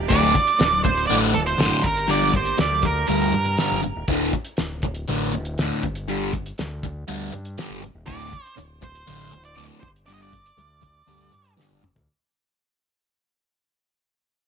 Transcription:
Already playing: string machine D4
0.09 fingered electric bass D1, distorted electric guitar D2 A2 D3, string machine F#3 A3 F#4 A4, lead electric guitar D5, kick, closed hi-hat
0.22 high conga
0.34 muted distorted electric guitar stroke, kick, closed hi-hat
0.47 closed hi-hat
0.59 fingered electric bass D1, muted distorted electric guitar stroke, snare, closed hi-hat
0.73 high conga
0.84 lead electric guitar C5, muted distorted electric guitar stroke, kick, closed hi-hat, low conga
0.97 closed hi-hat
1.07 fingered electric bass A1, distorted electric guitar D2 A2 D3, lead electric guitar D5, closed hi-hat, high conga
1.34 fingered electric bass D1, lead electric guitar A4, muted distorted electric guitar stroke, closed hi-hat, high conga
1.47 lead electric guitar C5, closed hi-hat, low conga
1.58 fingered electric bass F#1, distorted electric guitar D2 A2 D3, snare, closed hi-hat
1.83 fingered electric bass G1, string machine G3 A#3 G4 A#4, lead electric guitar A#4, muted distorted electric guitar stroke, kick, closed hi-hat, low conga
1.97 closed hi-hat
2.08 distorted electric guitar G2 D3 G3, lead electric guitar D5, closed hi-hat
2.22 high conga
2.33 lead electric guitar C5, muted distorted electric guitar stroke, kick, closed hi-hat
2.45 closed hi-hat
2.58 fingered electric bass D2, lead electric guitar D5, muted distorted electric guitar stroke, snare, closed hi-hat
2.71 high conga
2.82 lead electric guitar A#4, muted distorted electric guitar stroke, kick, closed hi-hat, low conga
3.07 fingered electric bass D2, distorted electric guitar G2 D3 G3, lead electric guitar A#4, closed hi-hat
3.32 fingered electric bass G2, muted distorted electric guitar stroke, closed hi-hat
3.45 closed hi-hat, low conga
3.57 distorted electric guitar G2 D3 G3, snare, closed hi-hat
3.70 fingered electric bass F#1, high conga
3.83 muted distorted electric guitar stroke, closed hi-hat
3.96 fingered electric bass D#1
4.08 fingered electric bass D1, distorted electric guitar D2 A2 D3, kick, closed hi-hat
4.33 muted distorted electric guitar stroke, kick, closed hi-hat
4.45 closed hi-hat
4.57 fingered electric bass D1, muted distorted electric guitar stroke, snare, closed hi-hat
4.82 muted distorted electric guitar stroke, kick, closed hi-hat
4.95 closed hi-hat
5.08 fingered electric bass A1, distorted electric guitar D2 A2 D3, closed hi-hat
5.33 fingered electric bass D1, muted distorted electric guitar stroke, closed hi-hat
5.45 closed hi-hat
5.58 fingered electric bass D2, distorted electric guitar D2 A2 D3, snare, closed hi-hat
5.83 fingered electric bass G1, muted distorted electric guitar stroke, kick, closed hi-hat
5.95 closed hi-hat
6.08 distorted electric guitar G2 D3 G3, closed hi-hat
6.33 muted distorted electric guitar stroke, kick, closed hi-hat
6.46 closed hi-hat
6.58 fingered electric bass D2, muted distorted electric guitar stroke, snare, closed hi-hat
6.83 muted distorted electric guitar stroke, kick, closed hi-hat
7.08 fingered electric bass D2, distorted electric guitar G2 D3 G3, closed hi-hat
7.32 fingered electric bass G2, muted distorted electric guitar stroke, closed hi-hat
7.45 closed hi-hat
7.58 distorted electric guitar G2 D3 G3, snare, closed hi-hat
7.70 fingered electric bass F#1
7.82 muted distorted electric guitar stroke, closed hi-hat
7.94 fingered electric bass D#1
8.06 fingered electric bass D1, distorted electric guitar D2 A2 D3, lead electric guitar D5, kick, closed hi-hat
8.31 muted distorted electric guitar stroke, kick, closed hi-hat
8.46 closed hi-hat
8.57 fingered electric bass D1, muted distorted electric guitar stroke, closed hi-hat
8.82 lead electric guitar C5, muted distorted electric guitar stroke, kick, closed hi-hat
8.95 closed hi-hat
9.07 fingered electric bass A1, distorted electric guitar D2 A2 D3, closed hi-hat
9.32 fingered electric bass D1, muted distorted electric guitar stroke, closed hi-hat
9.45 lead electric guitar D5, closed hi-hat
9.56 distorted electric guitar D2 A2 D3, fingered electric bass D2, lead electric guitar D5, closed hi-hat
9.80 fingered electric bass G1, lead electric guitar C5, muted distorted electric guitar stroke, kick, closed hi-hat
9.96 closed hi-hat
10.06 distorted electric guitar G2 D3 G3, lead electric guitar D5, closed hi-hat
10.14 lead electric guitar D#5
10.22 lead electric guitar D5
10.33 muted distorted electric guitar stroke, kick, closed hi-hat
10.46 closed hi-hat
10.57 fingered electric bass D2, muted distorted electric guitar stroke, closed hi-hat
10.81 muted distorted electric guitar stroke, kick, closed hi-hat
11.07 fingered electric bass D2, distorted electric guitar G2 D3 G3, closed hi-hat
11.32 fingered electric bass G2, muted distorted electric guitar stroke, closed hi-hat
11.45 closed hi-hat
11.57 distorted electric guitar G2 D3 G3, snare
11.70 fingered electric bass F#1
11.83 muted distorted electric guitar stroke, mid tom
11.95 fingered electric bass D2, floor tom

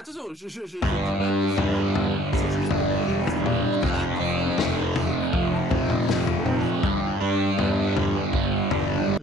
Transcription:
0.82 picked electric bass G1, distorted electric guitar G2, kick, floor tom
1.20 picked electric bass G2, distorted electric guitar D4
1.57 picked electric bass G2, distorted electric guitar B3, floor tom
1.95 distorted electric guitar D3, floor tom
2.33 picked electric bass G1, distorted electric guitar G3, kick
2.70 picked electric bass G1, distorted electric guitar D4, floor tom
3.08 picked electric bass E1, distorted electric guitar G3
3.27 floor tom
3.45 distorted electric guitar D4, mid tom
3.83 picked electric bass F1, distorted electric guitar F2, kick, floor tom
4.20 picked electric bass F1, distorted electric guitar C4
4.57 picked electric bass F1, distorted electric guitar A3, snare, floor tom
4.95 distorted electric guitar C3, floor tom
5.33 picked electric bass F1, distorted electric guitar F3, kick
5.70 picked electric bass F1, distorted electric guitar C4, kick, floor tom, mid tom
5.90 mid tom
6.08 picked electric bass F1, distorted electric guitar F3, snare, mid tom
6.27 floor tom
6.46 distorted electric guitar C4, mid tom
6.83 picked electric bass G1, distorted electric guitar G2, kick, floor tom
7.21 picked electric bass G2, distorted electric guitar D4
7.58 picked electric bass G2, distorted electric guitar B3, floor tom
7.96 distorted electric guitar D3, floor tom
8.33 picked electric bass G1, distorted electric guitar G3, kick
8.71 picked electric bass G1, distorted electric guitar D4, floor tom
9.08 picked electric bass G1, distorted electric guitar G3

